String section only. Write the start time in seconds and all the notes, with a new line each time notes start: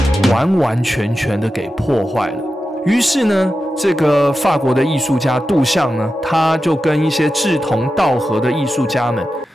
Already playing: C#4 G#4 A#4 C5
0.33 D#4 F4 F#4 C#5
3.34 E4 B4
6.36 D4 A4 B4
9.38 C#4 G#4 A#4 C5